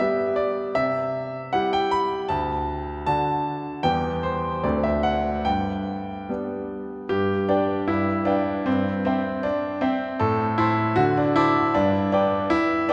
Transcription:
0.00 0.72 G3 soft
0.00 0.73 B3 soft
0.00 0.73 G4 soft
0.00 0.37 E5 medium
0.36 0.75 D5 medium
0.75 1.51 C3 medium
0.75 1.53 E5 medium
1.53 2.26 G3 soft
1.53 2.27 E4 soft
1.53 2.27 G4 soft
1.53 1.72 F#5 medium
1.73 1.92 G5 medium
1.91 2.30 B5 medium
2.29 3.04 D2 medium
2.29 3.05 A5 medium
3.06 3.81 D3 soft
3.06 3.81 D4 soft
3.06 3.81 F#4 soft
3.06 3.85 A5 medium
3.83 4.61 E2 medium
3.83 4.59 G3 soft
3.83 4.60 B3 soft
3.83 4.60 G4 soft
3.83 4.23 G5 medium
4.23 4.63 C5 medium
4.63 5.43 D2 medium
4.63 5.42 A3 soft
4.63 5.42 C4 soft
4.63 5.42 D4 soft
4.63 4.84 D5 medium
4.84 5.04 E5 medium
5.03 5.45 F#5 medium
5.45 6.26 G2 soft
5.45 6.28 G5 medium
6.29 7.07 G3 soft
6.29 7.07 B3 soft
6.29 7.07 D4 soft
7.09 7.48 G2 medium
7.09 7.49 G4 medium
7.49 7.88 D4 medium
7.49 7.84 B4 soft
7.49 7.85 D5 soft
7.49 7.85 G5 soft
7.88 8.26 G2 medium
7.88 8.27 E4 medium
8.25 8.66 D4 medium
8.25 8.62 B4 soft
8.25 8.63 F5 soft
8.25 8.63 G5 soft
8.66 9.04 G2 medium
8.66 9.03 C4 medium
9.05 9.44 C4 medium
9.05 9.78 C5 soft
9.05 9.79 E5 soft
9.05 9.79 G5 soft
9.43 9.82 D4 medium
9.81 10.20 C4 medium
9.81 10.16 C5 soft
9.81 10.16 E5 soft
9.81 10.17 G5 soft
10.19 10.58 A2 medium
10.19 10.58 A4 medium
10.58 10.97 E4 medium
10.58 10.94 C5 soft
10.58 10.94 A5 medium
10.58 10.94 C6 medium
10.96 11.34 D3 medium
10.96 11.16 F#4 medium
11.17 11.36 D4 medium
11.36 11.74 E4 medium
11.36 11.70 C5 soft
11.36 11.70 A5 medium
11.36 11.71 D6 medium
11.74 12.11 G2 medium
11.74 12.11 D4 medium
12.12 12.50 D4 medium
12.12 12.85 B4 soft
12.12 12.85 G5 soft
12.12 12.85 D6 medium
12.50 12.88 E4 loud
12.89 12.93 D4 loud
12.89 12.93 B4 medium

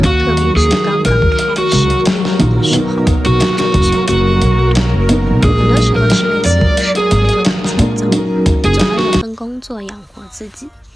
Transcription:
0.00 0.51 D#2 medium
0.00 2.34 D#3 medium
0.00 9.21 F#3 medium
0.00 2.35 D#4 medium
0.00 9.21 A#4 medium
0.00 kick loud
0.00 closed hi-hat medium
0.05 0.50 F#4 medium
0.05 2.38 F#4 medium
0.05 2.37 F5 medium
0.37 closed hi-hat medium
0.55 0.69 D#2 medium
0.55 1.01 G#4 medium
0.71 snare loud
0.71 closed hi-hat medium
1.05 1.20 A#1 medium
1.05 1.51 A#4 medium
1.05 closed hi-hat medium
1.22 kick medium
1.39 closed hi-hat medium
1.56 2.02 F#4 medium
1.56 closed hi-hat soft
1.72 1.88 C#2 medium
1.72 closed hi-hat medium
1.90 closed hi-hat soft
2.06 snare loud
2.06 closed hi-hat medium
2.25 snare soft
2.39 2.55 A#1 loud
2.39 2.69 D#3 medium
2.39 2.69 D#4 medium
2.39 2.70 F4 medium
2.39 2.71 F#4 medium
2.39 closed hi-hat medium
2.70 5.04 B2 medium
2.70 5.05 B3 medium
2.70 closed hi-hat medium
2.76 5.07 D#4 medium
2.76 5.08 A#4 medium
3.07 kick medium
3.07 closed hi-hat medium
3.25 3.39 B1 medium
3.25 3.56 F#4 medium
3.25 closed hi-hat soft
3.41 snare loud
3.41 closed hi-hat medium
3.59 4.04 F#4 medium
3.59 snare soft
3.74 3.90 F#1 medium
3.74 kick medium
3.74 closed hi-hat medium
3.92 closed hi-hat soft
4.08 4.38 F#1 medium
4.08 4.69 F#4 medium
4.08 closed hi-hat medium
4.42 4.90 B1 loud
4.42 closed hi-hat medium
4.75 snare loud
4.75 closed hi-hat medium
4.93 5.28 F#1 medium
5.08 5.39 B2 medium
5.08 5.39 B3 medium
5.08 5.40 D#4 medium
5.08 closed hi-hat medium
5.13 5.41 A#4 medium
5.27 5.41 B1 medium
5.40 5.91 A#1 medium
5.40 7.73 A#2 medium
5.40 7.75 G#3 medium
5.40 kick loud
5.40 closed hi-hat medium
5.44 7.76 D4 medium
5.44 5.90 G#4 medium
5.49 7.78 A#4 medium
5.77 closed hi-hat medium
5.94 6.08 A#1 medium
5.94 6.40 A#4 medium
6.10 snare loud
6.10 closed hi-hat medium
6.44 6.60 F2 medium
6.44 6.91 D5 loud
6.44 closed hi-hat medium
6.61 kick medium
6.77 closed hi-hat medium
6.95 7.41 G#4 loud
6.95 closed hi-hat soft
7.11 7.27 G#1 loud
7.11 closed hi-hat medium
7.29 closed hi-hat soft
7.45 snare loud
7.45 closed hi-hat medium
7.64 snare soft
7.77 8.08 A#2 medium
7.77 7.94 A#2 loud
7.77 8.09 G#3 medium
7.77 8.09 D4 medium
7.77 closed hi-hat medium
7.82 8.10 A#4 medium
8.09 9.21 F#3 medium
8.09 9.21 C#4 medium
8.09 closed hi-hat medium
8.15 9.21 D#4 medium
8.15 9.21 A#4 medium
8.46 kick medium
8.46 closed hi-hat medium
8.64 8.78 F#1 medium
8.64 8.95 G#4 medium
8.64 closed hi-hat soft
8.79 snare loud
8.79 closed hi-hat medium
8.98 9.21 F#4 medium
8.98 snare soft
9.13 9.21 C#2 medium
9.13 snare medium
9.13 closed hi-hat medium

